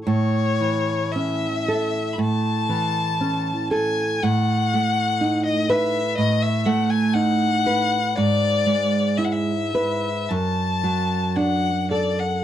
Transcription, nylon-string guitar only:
\new Staff \with { instrumentName = "Nylon-string guitar" } { \time 4/4 \key a \major \tempo 4 = 58 a,8 e8 cis'8 a'8 a,8 e8 cis'8 a'8 | a,8 a8 dis'8 b'8 a,8 a8 dis'8 b'8 | gis,8 gis8 e'8 b'8 fis,8 fis8 d'8 a'8 | }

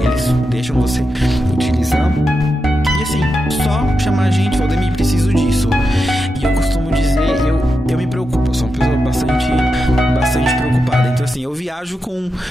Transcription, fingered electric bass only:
\new Staff \with { instrumentName = "Fingered electric bass" } { \clef bass \time 4/4 \key b \mixolydian \tempo 4 = 127 b,,8 b,4 b,,4 b,,8 fis,8 dis,8 | d,8 d4 d,4 d,4 d,8 | g,,8 g,4 g,,4 g,,4 g,,8 | fis,,8 fis,4 fis,,4 fis,,4 ais,,8 |
b,,8 b,4 b,,4 b,,4 b,,8 | b,,8 r16 b,,4.~ b,,16 b,8 b,4 | }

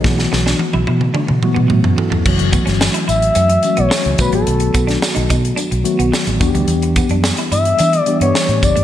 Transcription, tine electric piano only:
<<
  \new Staff \with { instrumentName = "Tine electric piano" } { \time 4/4 \key b \minor \tempo 4 = 108 <dis' gis'>16 r2. <cis' fis'>16 <e' a'>16 <cis' fis'>16~ | <cis' fis'>16 r2. r8. | r1 | r1 | }
  \new Staff \with { instrumentName = "Tine electric piano" } { \time 4/4 \key b \minor <e fis a b fis'>4. r4 <e fis a b fis'>4 r8 | <e fis a cis' fis'>4. r4 <e fis g a cis' fis'>4 <dis fis a b fis'>8~ | <dis fis a b fis'>4 r4. <dis fis a b fis'>4 <e g b d' fis' g'>8~ | <e g b d' fis' g'>4 r4. <e g b d' g'>4 r8 | }
>>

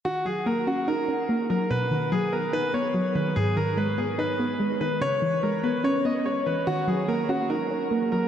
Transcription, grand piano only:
\new Staff \with { instrumentName = "Grand piano" } { \time 4/4 \key ees \phrygian \tempo 4 = 145 ges'8 aes'8 bes'8 ges'8 bes'4. bes'8 | b'4 aes'8 bes'8 b'8 des''4 b'8 | aes'8 bes'8 ces''8 aes'8 ces''4. ces''8 | des''4 bes'8 ces''8 des''8 ees''8 des''8 ces''8 |
ges'8 aes'8 bes'8 ges'8 bes'4. bes'8 | }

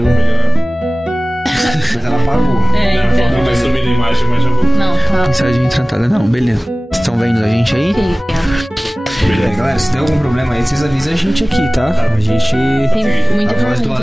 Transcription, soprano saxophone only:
\new Staff \with { instrumentName = "Soprano saxophone" } { \time 9/8 \key fis \minor \tempo 4. = 78 d''4 e''4 fis''4. r8 a'8 | b'4 d''4 cis''4 b'4. | cis''2.~ cis''8 r4 | e''8 fis''8 e''8 cis''8 a'8 b'8 cis''8 a'8 b'8 |
a'8 gis'8 fis'8 e'8 fis'2 r8 | fis''8 e''8 d''8 e''8 fis''8 e''8 d''4. | }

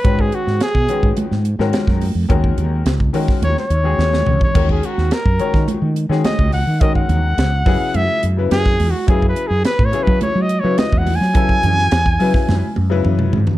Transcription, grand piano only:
\new Staff \with { instrumentName = "Grand piano" } { \time 4/4 \key fis \mixolydian \tempo 4 = 106 <dis gis cis' fis' b'>4 r8 <dis gis cis' fis' b'>8. r8 <dis gis cis' fis' ais'>8. r8 | <dis gis cis' fis' ais'>4 r8 <dis gis cis' fis' ais'>8. r8 <dis gis cis' fis' gis'>8. r8 | <dis gis cis' fis' ais'>4 r8 <dis gis cis' fis' cis''>8. r8 <dis gis cis' fis' gis'>8. r8 | <dis gis cis' fis' ais'>4 r8 <cis fis b e' gis'>4 r16 <cis fis b e' b'>8. r8 |
<cis fis b e' gis'>4 r8 <cis fis b e' gis'>8. r8 <cis fis b e' b'>8. r8 | <cis fis b e' a'>4 r8 <cis fis b e' b'>8. r8 <cis fis b e' b'>8. r8 | }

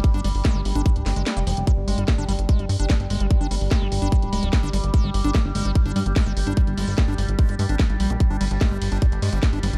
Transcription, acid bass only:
\new Staff \with { instrumentName = "Acid bass" } { \clef bass \time 4/4 \key c \minor \tempo 4 = 147 r16 d'16 g16 r16 aes16 g16 r16 d'16 g16 r16 aes16 aes16 r16 bes16 f16 r16 | g16 r16 aes16 g16 r16 d'16 g16 r16 aes16 g16 r16 d'16 g16 r16 aes16 g16 | r16 d'16 g16 r16 aes16 g16 r16 d'16 g16 r16 aes16 g16 r16 d'16 g16 r16 | aes16 g16 r16 d'16 g16 r16 aes16 g16 r16 d'16 g16 r16 aes16 g16 r16 d'16 |
g16 r16 aes16 g16 r16 d'16 g16 r16 aes16 g16 aes16 d'16 g16 r16 g16 g'16 | r16 d'16 g16 r16 aes16 g16 r16 d'16 g16 r16 aes16 g16 r16 d'16 g16 r16 | }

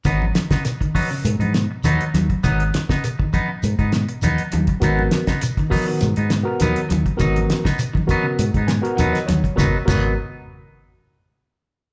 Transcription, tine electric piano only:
\new Staff \with { instrumentName = "Tine electric piano" } { \time 4/4 \key gis \minor \tempo 4 = 101 << { r1 | r1 | r1 | r2 r8 gis''8 fis''16 dis''16 cis''8 |
r1 | } \\ { r1 | r1 | <b fis' ais'>8. r8. <b fis' ais'>8 r8. <b fis' ais'>8 r8. | <b fis' ais'>8. r8. <b fis' ais'>8 r8. <b fis' ais'>8 r8. |
<b fis' ais'>16 r16 <b fis' ais'>8 r2. | } >> }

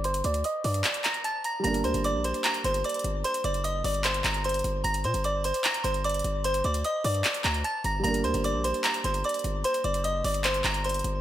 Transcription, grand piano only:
\new Staff \with { instrumentName = "Grand piano" } { \time 4/4 \key g \minor \tempo 4 = 150 r1 | <g bes d' bes'>1 | r1 | r1 |
r1 | <g bes d' bes'>1~ | <g bes d' bes'>1 | }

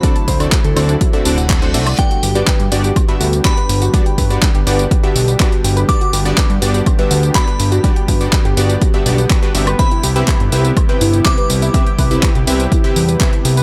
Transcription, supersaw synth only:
\new Staff \with { instrumentName = "Supersaw synth" } { \time 4/4 \key g \major \tempo 4 = 123 <d c' d' fis' a' d''>16 r8 <d c' d' fis' a' d''>16 r8 <d c' d' fis' a' d''>16 r8 <d c' d' fis' a' e''>16 <d c' d' fis' a' d''>16 r8 <d c' d' fis' a' c''>16 <c' d' fis' a' e''>16 r16 | <g, b d' fis' g' d''>16 r8 <g, b d' fis' g' d''>16 r8 <g, b d' fis' g' d''>16 r8 <g, b d' fis' g' e''>16 r8 <g, b d' fis' g' d''>16 r8. | <g, b d' fis' g' d''>16 r8 <g, b d' fis' g' d''>16 r8 <g, b d' fis' g' d''>16 r8 <g, b d' fis' g' e''>16 r8 <g, b d' fis' g' d''>16 r8. | <g, b d' fis' g' d''>16 r8 <g, b d' fis' g' d''>16 r8 <g, b d' fis' g' d''>16 r8 <g, b d' fis' g' e''>16 r8 <g, b d' fis' g' d''>16 r8. |
<g, b d' fis' g' d''>16 r8 <g, b d' fis' g' d''>16 r8 <g, b d' fis' g' d''>16 r8 <g, b d' fis' g' e''>16 <g, b d' fis' g' d''>16 r8 <g, b d' fis' g' b'>16 <c b d' fis' g' e''>16 r16 | <c c' e' g' b' e''>16 r8 <c c' e' g' b' e''>16 r8 <c c' e' g' b' e''>16 r8 <c c' e' g' b' g''>16 r8 <c c' e' g' b' e''>16 r8. | <c c' e' g' b' e''>16 r8 <c c' e' g' b' e''>16 r8 <c c' e' g' b' e''>16 r8 <c c' e' g' b' g''>16 r8 <c c' e' g' b' e''>16 r8. | }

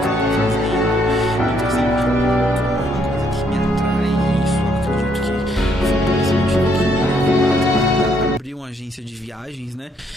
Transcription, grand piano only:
\new Staff \with { instrumentName = "Grand piano" } { \time 4/4 \key fis \minor \tempo 4 = 86 a,,8 a,8 <cis' fis' a'>8 cis'8 b,,8 b,8 <b d' g'>8 b8 | cis,8 gis,8 <gis cis' gis'>8 gis8 cis,8 gis,8 <gis cis' gis'>8 gis8 | \tuplet 3/2 { fis,8 <a cis' fis'>8 <a cis' fis'>8 <a cis' fis'>8 <a cis' fis'>8 <a cis' fis'>8 cis,8 <a cis' fis'>8 <a cis' fis'>8 <a cis' fis'>8 <a cis' fis'>8 <a cis' fis'>8 } | }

